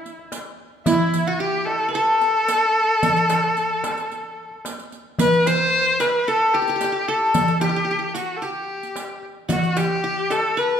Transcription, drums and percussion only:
0.06 riq
0.19 darbuka ka
0.32 riq, darbuka tek
0.86 riq, darbuka dum
1.14 riq
1.67 darbuka tek
1.94 riq, darbuka ka
2.21 riq
2.35 darbuka ka
2.48 riq, darbuka tek
3.03 riq, darbuka dum
3.16 riq
3.30 riq, darbuka tek
3.57 riq
3.84 riq, darbuka tek
3.97 riq, darbuka ka
4.11 riq, darbuka ka
4.51 darbuka ka
4.65 riq, darbuka tek
4.78 riq, darbuka ka
4.92 riq, darbuka ka
5.06 darbuka ka
5.19 riq, darbuka dum
5.32 riq, darbuka ka
5.46 riq, darbuka tek
5.73 darbuka ka
6.00 riq, darbuka tek
6.28 riq
6.67 riq, darbuka ka
6.81 riq, darbuka tek
6.95 darbuka ka
7.08 darbuka ka
7.22 darbuka ka
7.34 riq, darbuka dum
7.48 riq, darbuka ka
7.61 riq, darbuka tek
7.88 darbuka ka
8.15 riq
8.42 riq
8.83 riq
8.96 riq, darbuka tek
9.10 darbuka ka
9.23 darbuka ka
9.37 darbuka ka
9.49 riq, darbuka dum
9.63 riq, darbuka ka
9.77 riq, darbuka tek
10.04 darbuka ka
10.31 riq, darbuka tek
10.58 riq

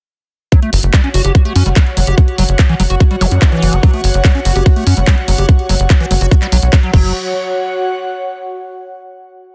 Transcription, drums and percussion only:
0.52 kick, closed hi-hat
0.62 closed hi-hat
0.73 open hi-hat
0.83 closed hi-hat
0.94 kick, clap, closed hi-hat
1.04 closed hi-hat
1.14 open hi-hat
1.25 closed hi-hat
1.35 kick, closed hi-hat
1.45 closed hi-hat
1.56 open hi-hat
1.66 closed hi-hat
1.76 kick, clap, closed hi-hat
1.87 closed hi-hat
1.97 open hi-hat
2.07 closed hi-hat
2.18 kick, closed hi-hat
2.28 closed hi-hat
2.38 open hi-hat
2.49 closed hi-hat
2.59 kick, clap, closed hi-hat
2.69 closed hi-hat
2.80 open hi-hat
2.90 closed hi-hat
3.00 kick, closed hi-hat
3.11 closed hi-hat
3.21 open hi-hat
3.31 closed hi-hat
3.42 kick, clap, closed hi-hat
3.52 closed hi-hat
3.62 open hi-hat
3.73 closed hi-hat
3.83 kick, closed hi-hat
3.94 closed hi-hat
4.04 open hi-hat
4.14 closed hi-hat
4.25 kick, clap, closed hi-hat
4.35 closed hi-hat
4.45 open hi-hat
4.56 closed hi-hat
4.66 kick, closed hi-hat
4.76 closed hi-hat
4.87 open hi-hat
4.97 closed hi-hat
5.07 kick, clap, closed hi-hat
5.18 closed hi-hat
5.28 open hi-hat
5.38 closed hi-hat
5.49 kick, closed hi-hat
5.59 closed hi-hat
5.69 open hi-hat
5.80 closed hi-hat
5.90 kick, clap, closed hi-hat
6.00 closed hi-hat
6.11 open hi-hat
6.21 closed hi-hat
6.31 kick, closed hi-hat
6.42 clap, closed hi-hat
6.52 open hi-hat
6.62 closed hi-hat
6.73 kick, clap, closed hi-hat
6.83 closed hi-hat
6.94 kick, crash

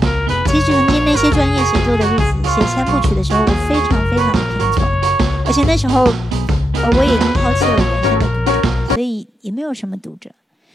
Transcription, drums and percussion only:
0.02 kick, snare, closed hi-hat
0.29 closed hi-hat
0.45 kick, closed hi-hat
0.71 closed hi-hat
0.88 kick, snare, closed hi-hat
1.14 closed hi-hat
1.32 kick, closed hi-hat
1.58 closed hi-hat
1.74 kick, snare, closed hi-hat
2.01 closed hi-hat
2.18 kick, closed hi-hat
2.44 closed hi-hat
2.61 kick, snare, closed hi-hat
2.86 closed hi-hat
3.03 kick, closed hi-hat
3.30 closed hi-hat
3.47 kick, snare, closed hi-hat
3.74 closed hi-hat
3.90 kick, closed hi-hat
4.17 closed hi-hat
4.34 kick, snare, closed hi-hat
4.60 closed hi-hat
4.77 kick, closed hi-hat
5.03 closed hi-hat
5.19 kick, snare, closed hi-hat
5.46 closed hi-hat
5.63 kick, closed hi-hat
5.89 closed hi-hat
6.06 kick, snare, closed hi-hat
6.31 closed hi-hat
6.49 kick, closed hi-hat
6.75 closed hi-hat
6.92 kick, snare
7.07 snare
7.21 snare
7.35 kick, splash
7.61 closed hi-hat
7.77 kick, snare, closed hi-hat
8.03 closed hi-hat
8.20 kick, closed hi-hat
8.46 closed hi-hat
8.63 kick, snare, closed hi-hat
8.90 closed hi-hat

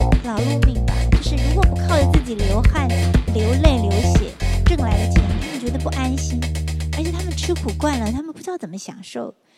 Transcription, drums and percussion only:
0.12 kick, snare, closed hi-hat
0.24 closed hi-hat
0.37 open hi-hat
0.50 closed hi-hat
0.62 kick, closed hi-hat
0.75 closed hi-hat
0.88 kick, open hi-hat
1.01 closed hi-hat
1.12 kick, snare, closed hi-hat
1.26 closed hi-hat
1.37 open hi-hat
1.51 closed hi-hat
1.62 kick, closed hi-hat
1.76 closed hi-hat
1.89 open hi-hat
2.01 closed hi-hat
2.14 kick, snare, closed hi-hat
2.26 closed hi-hat
2.39 open hi-hat
2.51 closed hi-hat
2.64 kick, closed hi-hat
2.76 closed hi-hat
2.90 open hi-hat
3.02 snare, closed hi-hat
3.14 kick, snare, closed hi-hat
3.28 closed hi-hat
3.39 open hi-hat
3.53 closed hi-hat
3.64 kick, closed hi-hat
3.77 closed hi-hat
3.91 open hi-hat
4.03 closed hi-hat
4.15 kick, snare, closed hi-hat
4.28 closed hi-hat
4.40 open hi-hat
4.53 closed hi-hat
4.66 kick, closed hi-hat
4.78 closed hi-hat
4.91 kick, open hi-hat
5.03 closed hi-hat
5.16 kick, snare, closed hi-hat
5.29 snare, closed hi-hat
5.41 open hi-hat
5.54 closed hi-hat
5.67 closed hi-hat
5.80 closed hi-hat
5.92 closed hi-hat
6.04 closed hi-hat
6.18 closed hi-hat
6.30 closed hi-hat
6.42 closed hi-hat
6.55 closed hi-hat
6.68 closed hi-hat
6.80 closed hi-hat
6.93 closed hi-hat
7.05 closed hi-hat
7.19 closed hi-hat
7.31 closed hi-hat
7.43 closed hi-hat
7.56 closed hi-hat
7.68 closed hi-hat
7.81 closed hi-hat
7.93 closed hi-hat
8.06 closed hi-hat

